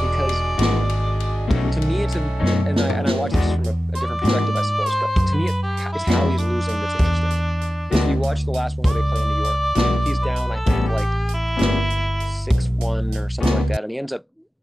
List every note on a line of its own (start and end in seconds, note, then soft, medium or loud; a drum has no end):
0.00 0.56 E1 medium
0.00 1.48 G#3 medium
0.00 1.48 D4 medium
0.00 1.47 F#4 medium
0.00 1.48 G#4 medium
0.00 1.47 D5 loud
0.29 ride medium
0.58 1.48 G#1 medium
0.58 0.78 E3 medium
0.58 0.77 G#3 medium
0.58 0.77 D4 medium
0.58 0.77 F#4 medium
0.58 snare loud
0.58 ride medium
0.90 ride medium
1.20 ride medium
1.48 2.40 B1 medium
1.48 1.68 B2 medium
1.48 1.68 A3 medium
1.48 3.32 A3 medium
1.48 1.69 C#4 loud
1.48 3.32 C#4 medium
1.48 1.69 D#4 medium
1.48 3.32 D#4 medium
1.48 3.32 A4 medium
1.48 kick loud
1.48 ride medium
1.82 ride medium
2.12 ride medium
2.40 3.31 F#2 medium
2.40 2.61 B2 medium
2.40 2.60 A3 medium
2.40 2.60 C#4 medium
2.40 2.60 D#4 medium
2.46 snare medium
2.76 snare medium
2.90 mid tom medium
3.08 snare loud
3.32 4.23 E2 medium
3.32 3.51 E3 medium
3.32 3.52 G#3 medium
3.32 3.52 D4 medium
3.32 3.52 F#4 medium
3.32 kick medium
3.32 closed hi-hat medium
3.64 closed hi-hat medium
3.95 4.89 D5 loud
3.95 closed hi-hat medium
4.22 5.14 G#2 medium
4.22 4.43 E3 soft
4.22 4.43 G#3 medium
4.22 4.43 D4 medium
4.22 4.42 F#4 medium
4.22 closed hi-hat medium
4.28 snare medium
4.55 closed hi-hat medium
4.86 5.36 C5 loud
4.86 closed hi-hat medium
5.16 6.06 F#2 medium
5.16 kick loud
5.16 closed hi-hat medium
5.34 5.62 B4 medium
5.47 closed hi-hat medium
5.63 5.92 G4 medium
5.77 closed hi-hat medium
5.93 6.38 E4 medium
6.07 6.97 F2 medium
6.07 6.28 E3 soft
6.07 6.28 G#3 soft
6.07 6.27 D4 medium
6.07 6.27 F#4 medium
6.07 snare medium
6.07 closed hi-hat medium
6.38 8.19 D4 medium
6.38 closed hi-hat medium
6.69 closed hi-hat medium
6.99 7.89 E2 medium
6.99 kick loud
6.99 closed hi-hat medium
7.31 closed hi-hat medium
7.61 closed hi-hat soft
7.91 8.81 D2 medium
7.91 8.11 E3 medium
7.91 8.11 G#3 medium
7.91 8.10 D4 medium
7.91 8.10 F#4 medium
7.91 snare medium
7.91 closed hi-hat medium
8.23 closed hi-hat medium
8.54 closed hi-hat medium
8.84 9.73 C#2 medium
8.84 10.26 D5 loud
8.84 kick loud
8.84 closed hi-hat medium
9.15 closed hi-hat medium
9.45 closed hi-hat medium
9.75 10.65 B1 medium
9.75 9.95 E3 medium
9.75 9.95 G#3 medium
9.75 9.94 D4 medium
9.75 9.94 F#4 medium
9.75 snare medium
9.75 closed hi-hat medium
10.06 closed hi-hat medium
10.25 10.57 B4 medium
10.36 closed hi-hat medium
10.55 10.84 A4 medium
10.66 11.56 A1 medium
10.66 10.85 A2 medium
10.66 10.86 G3 medium
10.66 10.86 B3 medium
10.66 10.86 C#4 medium
10.66 kick loud
10.66 closed hi-hat medium
10.88 11.30 G4 medium
10.97 closed hi-hat medium
11.29 closed hi-hat medium
11.34 12.50 E4 loud
11.57 12.49 G1 medium
11.57 11.78 A2 soft
11.57 11.77 G3 medium
11.57 11.77 B3 medium
11.57 11.76 C#4 medium
11.57 closed hi-hat medium
11.62 snare loud
11.90 closed hi-hat medium
12.20 closed hi-hat soft
12.50 13.40 B1 medium
12.50 kick loud
12.50 closed hi-hat medium
12.81 closed hi-hat medium
13.12 closed hi-hat medium
13.41 13.77 C#2 medium
13.41 13.61 A2 medium
13.41 13.60 G3 medium
13.41 13.60 B3 medium
13.41 13.60 C#4 medium
13.41 closed hi-hat medium
13.46 snare medium
13.73 closed hi-hat medium